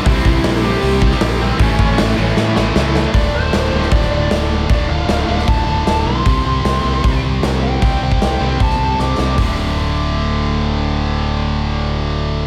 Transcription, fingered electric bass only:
X:1
M:4/4
L:1/8
Q:1/4=154
K:Cmix
V:1 name="Fingered electric bass" clef=bass
C,, C,, B,,,2 C,,2 B,,,2 | A,,, A,,, A,,, A,,, A,, A,,, ^C,,2 | D,,, D,,, D,,, D,,, D,,, D,,, D,,,2 | D,,, D,,, D,,, D,,, D,,, D,,, D,,, =B,,, |
C,, C,, C,, C,, C,, C,, C,,2 | C,, C,, C,, C,, C,, C,, C,, C,, | D,,,8- | D,,,8 |]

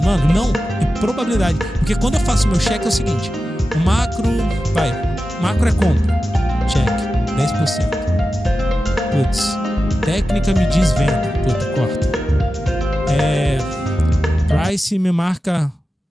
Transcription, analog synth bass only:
X:1
M:4/4
L:1/16
Q:"Swing 16ths" 1/4=114
K:Fm
V:1 name="Analog synth bass" clef=bass
F,,,3 F,,, z2 F,,, z3 A,,, z2 E,,,3 | G,,,3 G,,, z2 G,,, z6 =D,, z2 | A,,,3 A,,, z2 A,,, z3 E,,4- E,, z | B,,,3 B,,, z2 B,,, z6 F,, z2 |
F,,,3 F,,, z2 F,,, z3 A,,, z2 E,,,3 | G,,,3 G,,, z2 G,,, z6 =D,, z2 | A,,,3 A,,, z2 A,,, z3 E,,4- E,, z |]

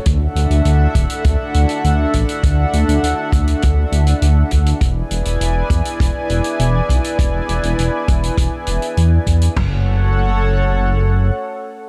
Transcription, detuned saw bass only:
X:1
M:4/4
L:1/16
Q:1/4=101
K:F#m
V:1 name="Detuned saw bass" clef=bass
D,, z D,, D,, D,, z D,,, z D,, z D,, z D,, z A,,, z | D,, z D,, D,, D,, z D,, z D,, z D,, z D,, z D,, z | E,,, z E,,, E,,, E,,, z E,, z E,,, z E,,, z E,,, z B,,, z | E,,, z E,,, E,,, E,,, z E,,, z E,,, z E,,, z E,, z E,, z |
F,,,12 z4 |]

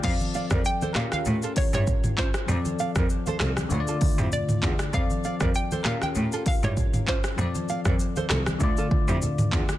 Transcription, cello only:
X:1
M:4/4
L:1/16
Q:"Swing 16ths" 1/4=98
K:F
V:1 name="Cello" clef=bass
F,,3 F,, z2 B,,2 A,,3 G,,2 z3 | F,,3 F,, z2 C,,2 D,,3 F,, z2 E,,2 | F,,3 F,, z2 B,,2 A,,3 G,,2 z3 | F,,3 F,, z2 C,,2 D,,3 F,, z2 E,,2 |]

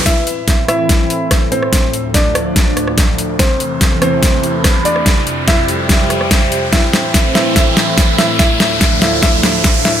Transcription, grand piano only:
X:1
M:4/4
L:1/8
Q:1/4=144
K:Am
V:1 name="Grand piano"
[Ee]3 [Ee]4 [Cc]- | [Cc]2 [Dd]6 | [Cc]3 [Cc]4 [Dd]- | [Dd]2 [Ee]6 |
[Ee]3 [Ee] [Ee]3 [Ee] | [Ee]3 [Ee] [Ee]3 [Ee] |]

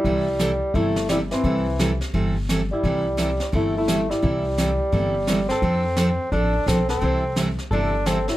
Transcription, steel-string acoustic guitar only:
X:1
M:4/4
L:1/16
Q:"Swing" 1/4=172
K:C
V:1 name="Steel-string acoustic guitar"
[C,E,G,CEA]2 z2 [C,E,G,CEA] z3 [C,E,G,CEA]2 z2 [C,E,G,CEA] z3 | [C,E,G,CEA]2 z2 [C,E,G,CEA] z3 [C,E,G,CEA]2 z2 [C,E,G,CEA] z3 | [C,E,G,CEA]2 z2 [C,E,G,CEA] z3 [C,E,G,CEA]2 z2 [C,E,G,CEA] z3 | [C,E,G,CEA]2 z2 [C,E,G,CEA] z3 [C,E,G,CEA]2 z2 [C,E,G,CEA] z3 |
[F,CDA]2 z2 [F,CDA] z3 [F,CDA]2 z2 [F,CDA] z3 | [C,E,G,CEA]2 z2 [C,E,G,CEA] z3 [C,E,G,CEA]2 z2 [C,E,G,CEA] z3 |]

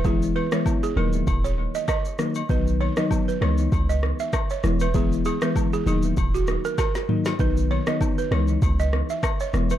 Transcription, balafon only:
X:1
M:4/4
L:1/16
Q:"Swing 16ths" 1/4=98
K:C#dor
V:1 name="Balafon"
G z B c z G A z2 c z d d2 z2 | B z c d z B c z2 d z e z c z B | G z G B z G G z2 F z A A2 z2 | B z c d z B c z2 d z e z c z B |]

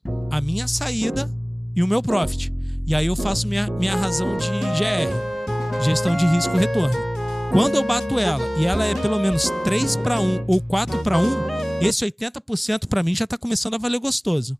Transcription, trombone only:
X:1
M:3/4
L:1/8
Q:"Swing" 1/4=166
K:Bbm
V:1 name="Trombone" clef=bass
z6 | z6 | z6 | z3 F, F,2 |
A, C2 B, A,2 | F, A,2 D3 | B, A, F, F,2 G, | B,3 F, F,2 |
G, B,2 B, G,2 | G, B,2 z3 | G, G,2 C B, G, |]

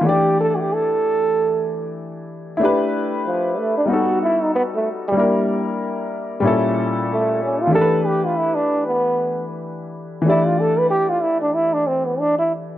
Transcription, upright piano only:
X:1
M:4/4
L:1/8
Q:"Swing 16ths" 1/4=94
K:Am
V:1 name="Upright piano"
[E,A,DGd]8 | [A,DEGB]4 [G,B,^D^FA]4 | [G,_B,DE_B]4 [_B,,G,^CEA]4 | [E,A,DG_B=B]8 |
[E,A,DGd]8 |]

